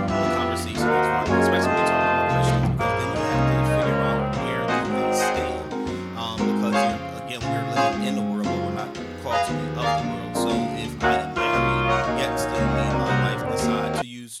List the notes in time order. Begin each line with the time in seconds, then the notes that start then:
Already playing: G2 B3 D4
0.07 F3 B3 D4 E4 G4 B4 E5, kick, crash
0.22 F2 G2 F3 B3 D4, hi-hat pedal
0.59 ride
0.74 D#2 C3 F#3 A#3 D#4 F#4 A#4 C5 F#5, ride
1.25 F#2 C3 F#3 G#3 A#3 D#4 F4 G#5, hi-hat pedal, ride
1.30 A#4 C#5
1.61 C3 D#3 A3 F4 C5 D#5 A5
1.77 F3 C4 D#4 A4, ride
2.27 C2 F3 C4 D#4 A4, hi-hat pedal
2.46 snare
2.63 floor tom
2.80 A#1 A#2 C#3 F3 G#3 A#3 C#4, kick, crash
3.14 G#3 A#3 C#4 D#4, kick, crash
3.30 C2 A#2 F3 G#3 C#4, hi-hat pedal
3.66 ride
3.81 C#2 A#2 F3 G#3 A#3 C#4, ride
3.86 C#4
4.18 C#3 F3 G#3 C4
4.32 A#1 A#2 C#3 F3 G#3 A#3 C#4, hi-hat pedal, ride
4.68 A#2 C#3 F3 G#3 C4 D#4 F#4 G#4 A#4 C5 D#5 F#5, snare, ride
4.83 G#1 G#2 F#3 C4 D#4, ride
4.88 D#3 F#3 G#3 C4
5.19 G#4 C5 D#5 F#5
5.34 D#2 G#2 F#3 C4 D#4, hi-hat pedal, ride
5.69 G#3 C4 D#4 F#4 A#4, muted upright bass stroke, ride
5.85 F#2 G#2 F#3 C4 D#4, ride
6.37 G#2 F#3 G#3 C4 D#4 F#4 A#4, hi-hat pedal, ride
6.72 G#4 C5 C#5 F5, ride
6.89 F2 C#3 C4 F4, ride
6.93 G#4
7.24 muted upright bass stroke
7.40 A#2 C#3 C4 F4, hi-hat pedal, ride
7.45 G#4
7.75 G#3 C#4 D#4 F4 G#4 C5 C#5 F5, ride
7.92 G#2 C#3 C4 F4, ride
7.97 G#4
8.44 F#2 C#3 G#3 C4 C#4 D#4 F4 D#5, hi-hat pedal, ride
8.48 G#4
8.79 muted upright bass stroke, ride
8.95 F2 F3 B3 D#4, ride
8.99 G#4
9.31 G#4 B4 D#5 F5
9.47 D#2 F3 B3 D#4, hi-hat pedal, ride
9.51 G#4
9.82 G#4 A#4 D5 F5, ride
9.98 A#1 A#2 F3 G#3, ride
10.03 D4
10.35 G#3 C4 D4 F4 A#4
10.49 D2 A#2 F3 G#3 D4, hi-hat pedal, ride
10.84 ride
11.00 D#2 D#3 A#3 C#4 F#4, snare, ride
11.36 A#3 C#4 D#4 F4, muted upright bass stroke, kick, crash
11.52 C2 D#3 A#3 C#4 F#4, hi-hat pedal
11.88 A#4 C#5 D#5 F#5
12.03 A#1 D#3 F#3 A#3 C#4 D#4, ride
12.08 F#4
12.39 kick
12.54 C#2 D#3 A#3 C#4 F#4, hi-hat pedal, ride
12.90 F#3 A#3 C4 D4 D#4 A#4, ride
13.06 C2 C3 F#3 A#3 A#4 C5 D#5 F#5, ride
13.10 D#4
13.24 A#1
13.41 F#1 A#3
13.45 D#3 F#3 C4
13.58 D#2 C3 F#3 A#3, hi-hat pedal, ride
13.63 D#4
13.93 F#3 A#3 D4, snare, ride
13.97 F4